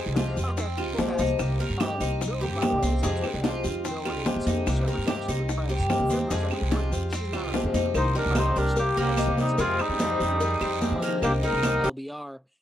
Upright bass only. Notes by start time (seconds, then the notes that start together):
0.06 C2
0.37 F2
0.88 C2
0.98 A#1
1.19 C2
1.39 C2
1.70 G2
2.00 C2
2.52 G2
2.72 C2
2.83 C2
3.03 F2
3.34 C2
3.65 F2
4.16 C2
4.36 F2
4.46 F2
4.67 C2
4.98 G2
5.28 C2
5.79 G2
6.00 C2
6.10 D#2
6.31 F2
6.61 C2
6.92 F2
7.43 C2
7.64 F2
7.74 F2
7.94 C2
8.26 C2
8.56 C2
8.97 C2
9.27 C3
9.58 F2
9.89 F2
10.20 F2
10.61 F2
10.91 F3
11.22 C2
11.53 C2
11.84 C2